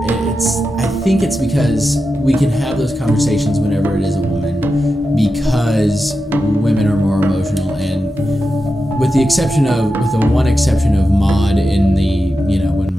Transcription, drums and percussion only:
0.09 kendang high, kendang low
0.27 kendang slap
0.46 kendang low
0.65 kendang slap
0.84 kendang high
1.02 kendang slap
1.20 kendang low
1.39 kendang slap
1.58 kendang low
2.15 kendang slap
2.34 kendang high
2.53 kendang slap
2.72 kendang high
2.90 kendang slap
3.08 kendang low
3.28 kendang slap
3.46 kendang low
3.66 kendang slap
3.85 kendang high
4.04 kendang slap
4.24 kendang low
4.43 kendang slap
4.63 kendang high, kendang low
5.26 kendang slap
5.68 kendang slap
6.11 kendang slap
6.32 kendang high, kendang low
6.54 kendang slap
6.77 kendang low
6.99 kendang slap
7.23 kendang high
7.46 kendang slap
7.69 kendang low
7.93 kendang slap
8.17 kendang low
8.42 kendang slap
8.92 kendang low
9.17 kendang low
9.43 kendang low
9.68 kendang high
9.95 kendang high
10.22 kendang high, kendang low
10.76 kendang slap
11.29 kendang slap, kendang high, kendang low
11.56 kendang slap
11.82 kendang slap
12.09 kendang slap

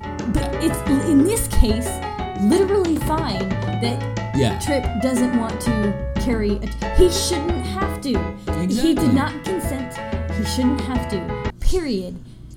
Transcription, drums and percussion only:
0.03 high conga, low agogo
0.19 cowbell, high conga, low timbale
0.36 cowbell, high conga, low conga, low agogo
0.53 cowbell, high conga, low conga, low agogo
0.69 high conga
0.86 cowbell, high conga, low timbale, low agogo
1.03 high conga
1.19 cowbell, high conga
1.36 high conga, low agogo
1.53 cowbell, high conga, low timbale, low agogo
1.69 cowbell, high conga
1.86 cowbell, high conga, low agogo
2.02 high conga, low agogo
2.19 cowbell, high conga, low timbale
2.36 high conga
2.52 cowbell, high bongo, high conga, low agogo
2.63 high bongo
2.68 high conga, low agogo
2.85 cowbell, high bongo, high conga, low timbale
2.96 high bongo
3.01 cowbell, high conga, low conga, low agogo
3.07 low bongo
3.18 cowbell, low bongo, high conga, low conga, low agogo
3.29 low bongo
3.34 high conga
3.40 low bongo
3.51 cowbell, low bongo, high conga, low timbale, low agogo
3.62 low bongo
3.67 high conga
3.73 low bongo
3.83 cowbell, high conga
4.00 high conga, low agogo
4.17 cowbell, high conga, low timbale, low agogo
4.34 cowbell, high conga
4.50 cowbell, high conga, low agogo
4.67 high conga, low agogo
4.83 cowbell, high conga, low timbale
5.16 cowbell, high conga, low agogo
5.33 high conga, low agogo
5.49 cowbell, high conga, low timbale
5.66 cowbell, high conga, low conga, low agogo
5.83 cowbell, high conga, low agogo
5.99 high conga
6.16 cowbell, high conga, low timbale, low agogo
6.32 high conga
6.49 cowbell, high conga
6.66 high conga, low agogo
6.82 cowbell, high conga, low timbale, low agogo
6.99 cowbell, high conga
7.15 cowbell, high conga, low agogo
7.32 high conga, low agogo
7.49 cowbell, high conga, low timbale
7.65 high conga
7.81 cowbell, high conga, high timbale
8.14 cowbell, high conga, high timbale
8.47 cowbell, high conga, high timbale
8.96 cowbell, high conga, high timbale
9.13 high conga
9.30 high conga, low agogo
9.46 high conga, low timbale, low agogo
9.63 high conga
9.79 high conga, low agogo
9.95 high conga, low agogo
10.12 high conga, low timbale
10.29 high conga
10.45 high conga, low agogo
10.62 high conga, low agogo
10.78 high conga, low timbale
10.95 high conga, low conga, low agogo
11.12 high conga, low conga, low agogo
11.28 high conga
11.45 high conga, low timbale, low agogo

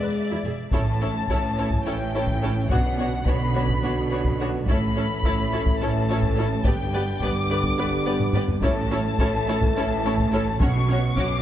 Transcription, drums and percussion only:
0.71 taiko
1.28 taiko
1.70 taiko
2.27 taiko
2.69 taiko
3.25 taiko
3.68 taiko
4.24 taiko
4.67 taiko
5.24 taiko
5.66 taiko
6.22 taiko
6.64 taiko
7.21 taiko
7.63 taiko
8.20 taiko low-mid
8.33 taiko low-mid
8.48 taiko low
8.62 taiko
9.19 taiko
9.61 taiko
10.18 taiko
10.60 taiko
11.17 taiko

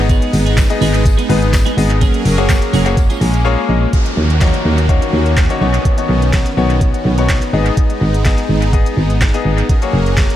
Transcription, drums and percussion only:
0.09 kick, closed hi-hat, tambourine
0.22 closed hi-hat
0.33 open hi-hat, tambourine
0.46 closed hi-hat
0.57 kick, snare, clap, closed hi-hat, tambourine
0.70 closed hi-hat
0.81 open hi-hat, tambourine
0.94 closed hi-hat, tambourine
1.05 kick, closed hi-hat, tambourine
1.18 closed hi-hat, tambourine
1.30 open hi-hat, tambourine
1.42 closed hi-hat, tambourine
1.53 kick, snare, clap, closed hi-hat, tambourine
1.66 closed hi-hat
1.78 open hi-hat, tambourine
1.90 closed hi-hat
2.01 kick, closed hi-hat, tambourine
2.14 closed hi-hat
2.25 open hi-hat, tambourine
2.38 closed hi-hat
2.49 kick, snare, clap, closed hi-hat, tambourine
2.62 closed hi-hat
2.73 open hi-hat, tambourine
2.86 closed hi-hat, tambourine
2.97 kick, closed hi-hat, tambourine
3.10 closed hi-hat, tambourine
3.21 open hi-hat, tambourine
3.34 closed hi-hat, tambourine
3.93 kick, closed hi-hat
4.06 closed hi-hat
4.30 closed hi-hat
4.41 kick, snare, clap, closed hi-hat
4.54 closed hi-hat
4.78 closed hi-hat
4.89 kick, closed hi-hat
5.02 closed hi-hat
5.26 closed hi-hat
5.37 kick, snare, clap, closed hi-hat
5.50 closed hi-hat
5.74 closed hi-hat
5.85 kick, closed hi-hat
5.98 closed hi-hat
6.22 closed hi-hat
6.33 kick, snare, clap, closed hi-hat
6.46 closed hi-hat
6.70 closed hi-hat
6.81 kick, closed hi-hat
6.94 closed hi-hat
7.18 closed hi-hat
7.29 kick, snare, clap, closed hi-hat
7.42 closed hi-hat
7.66 closed hi-hat
7.77 kick, closed hi-hat
7.90 closed hi-hat
8.14 closed hi-hat
8.25 kick, snare, clap, closed hi-hat
8.38 closed hi-hat
8.62 closed hi-hat
8.73 kick, closed hi-hat
8.86 closed hi-hat
9.10 closed hi-hat
9.21 kick, snare, clap, closed hi-hat
9.34 closed hi-hat
9.58 closed hi-hat
9.69 kick, closed hi-hat
9.82 closed hi-hat
10.06 closed hi-hat
10.17 kick, snare, clap, closed hi-hat
10.30 closed hi-hat

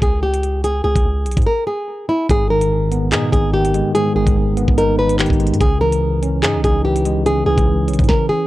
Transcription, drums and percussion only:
0.02 kick, closed hi-hat
0.34 closed hi-hat
0.43 closed hi-hat
0.64 closed hi-hat
0.96 kick, closed hi-hat
1.26 closed hi-hat
1.31 closed hi-hat
1.37 kick, closed hi-hat
1.42 closed hi-hat
2.29 kick, closed hi-hat
2.61 closed hi-hat
2.92 closed hi-hat
3.12 clap, closed hi-hat
3.33 kick, closed hi-hat
3.65 closed hi-hat
3.74 closed hi-hat
3.95 closed hi-hat
4.27 kick, closed hi-hat
4.57 closed hi-hat
4.68 kick
4.78 closed hi-hat
5.09 closed hi-hat
5.19 clap, closed hi-hat
5.26 closed hi-hat
5.30 kick, closed hi-hat
5.40 closed hi-hat
5.47 closed hi-hat
5.54 closed hi-hat
5.61 kick, closed hi-hat
5.92 closed hi-hat
6.23 closed hi-hat
6.43 clap, closed hi-hat
6.64 kick, closed hi-hat
6.96 closed hi-hat
7.05 closed hi-hat
7.26 closed hi-hat
7.58 kick, closed hi-hat
7.88 closed hi-hat
7.94 closed hi-hat
7.99 kick, closed hi-hat
8.04 closed hi-hat
8.09 kick, snare

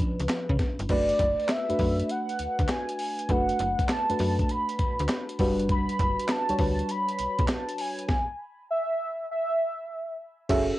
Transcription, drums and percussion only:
0.19 closed hi-hat
0.29 snare, clap, closed hi-hat
0.49 kick
0.59 kick, snare, closed hi-hat
0.79 closed hi-hat
0.89 kick, closed hi-hat, crash
1.09 closed hi-hat
1.19 kick, closed hi-hat
1.40 closed hi-hat
1.48 snare, clap, closed hi-hat
1.70 closed hi-hat
1.79 kick, open hi-hat
2.00 closed hi-hat
2.10 closed hi-hat
2.29 closed hi-hat
2.39 closed hi-hat
2.59 kick, closed hi-hat
2.69 snare, clap, closed hi-hat
2.89 closed hi-hat
2.99 open hi-hat
3.19 closed hi-hat
3.29 kick, closed hi-hat
3.49 closed hi-hat
3.59 closed hi-hat
3.79 kick, closed hi-hat
3.89 snare, clap, closed hi-hat
4.10 closed hi-hat
4.19 open hi-hat
4.39 kick, closed hi-hat
4.49 closed hi-hat
4.69 closed hi-hat
4.79 kick, closed hi-hat
4.99 closed hi-hat
5.08 snare, clap, closed hi-hat
5.29 closed hi-hat
5.39 kick, open hi-hat
5.59 closed hi-hat
5.69 kick, closed hi-hat
5.89 closed hi-hat
5.99 kick, closed hi-hat
6.19 closed hi-hat
6.28 snare, clap, closed hi-hat
6.49 closed hi-hat
6.59 kick, open hi-hat
6.79 closed hi-hat
6.89 closed hi-hat
7.09 closed hi-hat
7.19 closed hi-hat
7.39 kick, closed hi-hat
7.48 snare, clap, closed hi-hat
7.69 closed hi-hat
7.78 open hi-hat
7.99 closed hi-hat
8.09 kick, snare
10.49 kick, closed hi-hat, crash, tambourine

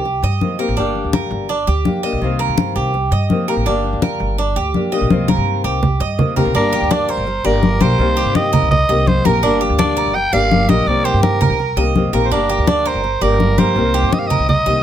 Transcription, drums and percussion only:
0.05 high conga
0.23 high conga
0.41 high conga
0.77 high conga
0.95 high conga
1.13 high conga
1.32 high conga
1.50 high conga
1.67 high conga
1.85 high conga
2.04 high conga
2.22 high conga
2.40 high conga
2.58 high conga
2.94 high conga
3.12 high conga
3.30 high conga
3.66 high conga
3.84 high conga
4.02 high conga
4.20 high conga
4.38 high conga
4.56 high conga
4.74 high conga
4.93 high conga
5.10 high conga
5.28 high conga
5.83 low conga
6.19 low conga
6.37 low conga
6.55 high conga
6.73 high conga
6.91 high conga
7.09 high conga
7.27 high conga
7.45 high conga
7.63 high conga
7.81 high conga
7.99 high conga
8.17 high conga
8.35 high conga
8.53 high conga, low conga
8.71 high conga, low conga
8.89 high conga
9.07 high conga
9.25 high conga
9.43 high conga
9.62 high conga
9.79 high conga
9.97 high conga
10.16 high conga
10.33 high conga
10.51 high conga
10.69 high conga
10.88 high conga
11.05 high conga
11.23 high conga
11.42 high conga, low conga
11.59 high conga
11.78 high conga
11.95 high conga
12.32 high conga
12.49 high conga
12.67 high conga
12.86 high conga
13.04 high conga
13.22 high conga
13.40 high conga
13.58 high conga
13.76 high conga
13.94 high conga
14.13 high conga
14.31 high conga, low conga
14.49 high conga, low conga
14.67 high conga

